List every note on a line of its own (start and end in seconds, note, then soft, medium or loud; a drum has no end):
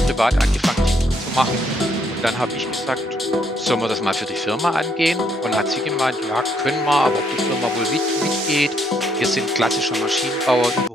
0.00 0.15 G3 medium
0.00 0.15 E4 medium
0.00 0.15 F#4 medium
0.00 0.15 B4 medium
0.07 closed hi-hat medium
0.07 tambourine soft
0.17 tambourine soft
0.31 0.52 G1 loud
0.31 closed hi-hat medium
0.31 tambourine soft
0.40 finger snap medium
0.40 closed hi-hat medium
0.40 open hi-hat loud
0.40 tambourine medium
0.54 closed hi-hat medium
0.54 tambourine soft
0.63 snare loud
0.63 closed hi-hat medium
0.63 tambourine soft
0.77 1.09 E1 medium
0.77 0.88 G3 medium
0.77 0.88 E4 medium
0.77 0.88 F#4 medium
0.77 0.88 B4 medium
0.77 closed hi-hat medium
0.77 tambourine soft
0.87 closed hi-hat medium
0.87 open hi-hat loud
0.87 tambourine medium
1.00 closed hi-hat medium
1.00 tambourine soft
1.10 10.88 E4 medium
1.10 closed hi-hat medium
1.10 tambourine soft
1.10 downlifter medium
1.28 10.88 G4 medium
1.33 5.63 B4 medium
1.33 closed hi-hat medium
1.33 tambourine medium
1.47 1.67 G3 medium
1.47 1.67 E4 medium
1.47 1.67 F#4 medium
1.47 1.67 B4 medium
1.47 tambourine soft
1.52 10.88 F#5 medium
1.56 closed hi-hat medium
1.56 tambourine soft
1.70 snare medium
1.70 tambourine soft
1.80 2.01 G3 medium
1.80 2.01 E4 medium
1.80 2.01 F#4 medium
1.80 2.01 E5 medium
1.80 tambourine medium
1.93 snare soft
1.93 tambourine soft
2.03 closed hi-hat medium
2.03 tambourine soft
2.16 snare soft
2.16 tambourine soft
2.27 closed hi-hat medium
2.27 tambourine medium
2.40 tambourine soft
2.50 closed hi-hat medium
2.50 tambourine soft
2.63 snare medium
2.63 tambourine soft
2.73 closed hi-hat medium
2.73 tambourine medium
2.87 tambourine soft
2.96 closed hi-hat medium
2.96 tambourine soft
3.20 closed hi-hat medium
3.20 tambourine medium
3.33 3.64 G3 medium
3.33 3.64 E4 medium
3.33 3.64 F#4 medium
3.33 3.64 B4 loud
3.33 tambourine soft
3.42 closed hi-hat medium
3.42 tambourine soft
3.56 tambourine soft
3.66 3.87 G3 medium
3.66 3.87 E4 medium
3.66 3.87 F#4 medium
3.66 3.87 B4 medium
3.66 closed hi-hat medium
3.66 tambourine medium
3.80 tambourine soft
3.89 closed hi-hat medium
3.89 tambourine soft
4.03 snare soft
4.03 tambourine soft
4.12 closed hi-hat medium
4.12 tambourine medium
4.26 tambourine soft
4.36 closed hi-hat medium
4.36 tambourine soft
4.49 tambourine soft
4.59 closed hi-hat medium
4.59 tambourine medium
4.73 tambourine soft
4.82 closed hi-hat medium
4.82 tambourine soft
4.82 riser medium
5.06 closed hi-hat medium
5.06 tambourine medium
5.19 5.39 G3 medium
5.19 5.39 E4 medium
5.19 5.39 F#4 medium
5.19 5.39 B4 medium
5.19 tambourine soft
5.29 closed hi-hat medium
5.29 tambourine soft
5.42 snare medium
5.42 tambourine soft
5.48 5.73 G3 medium
5.48 5.73 E4 medium
5.48 5.73 F#4 medium
5.48 9.69 A4 medium
5.48 5.73 E5 medium
5.48 tambourine medium
5.53 closed hi-hat medium
5.65 snare soft
5.65 tambourine soft
5.76 closed hi-hat medium
5.76 tambourine soft
5.89 snare soft
5.89 tambourine soft
5.98 closed hi-hat medium
5.98 tambourine medium
6.12 tambourine soft
6.22 closed hi-hat medium
6.22 tambourine soft
6.35 snare soft
6.35 tambourine soft
6.45 closed hi-hat medium
6.45 tambourine medium
6.59 tambourine soft
6.68 closed hi-hat medium
6.68 tambourine soft
6.92 closed hi-hat medium
6.92 tambourine medium
7.05 7.36 G3 medium
7.05 7.36 E4 medium
7.05 7.36 F#4 medium
7.05 7.36 B4 loud
7.05 tambourine soft
7.15 closed hi-hat medium
7.15 tambourine soft
7.28 tambourine soft
7.38 7.59 G3 medium
7.38 7.59 E4 medium
7.38 7.59 F#4 medium
7.38 7.59 B4 medium
7.38 closed hi-hat medium
7.38 tambourine medium
7.52 tambourine soft
7.62 closed hi-hat medium
7.62 tambourine soft
7.75 snare medium
7.75 tambourine soft
7.85 closed hi-hat medium
7.85 tambourine medium
7.98 tambourine soft
8.08 closed hi-hat medium
8.08 tambourine soft
8.21 8.32 G3 medium
8.21 8.32 E4 medium
8.21 8.32 F#4 medium
8.21 8.32 B4 medium
8.21 tambourine soft
8.31 closed hi-hat medium
8.31 tambourine medium
8.45 tambourine soft
8.54 closed hi-hat medium
8.54 tambourine soft
8.54 riser medium
8.77 10.88 B4 medium
8.77 closed hi-hat medium
8.77 open hi-hat loud
8.77 tambourine medium
8.91 9.11 G3 medium
8.91 9.11 E4 medium
8.91 9.11 F#4 medium
8.91 9.11 B4 medium
8.91 tambourine soft
9.01 snare loud
9.01 closed hi-hat medium
9.01 tambourine soft
9.14 snare medium
9.14 tambourine soft
9.24 9.45 G3 medium
9.24 9.45 E4 medium
9.24 9.45 F#4 medium
9.24 9.45 E5 medium
9.24 closed hi-hat medium
9.24 open hi-hat loud
9.24 tambourine medium
9.37 snare soft
9.37 tambourine soft
9.47 closed hi-hat medium
9.47 tambourine soft
9.61 snare soft
9.61 tambourine soft
9.70 closed hi-hat medium
9.70 open hi-hat loud
9.70 tambourine medium
9.84 tambourine soft
9.93 snare loud
9.93 closed hi-hat medium
9.93 tambourine soft
10.07 snare medium
10.07 tambourine soft
10.17 closed hi-hat medium
10.17 open hi-hat loud
10.17 tambourine medium
10.31 tambourine soft
10.40 closed hi-hat medium
10.40 tambourine soft
10.64 closed hi-hat medium
10.64 open hi-hat loud
10.64 tambourine medium
10.77 10.88 G3 loud
10.77 10.88 E4 medium
10.77 10.88 F#4 medium
10.77 10.88 B4 loud
10.77 tambourine soft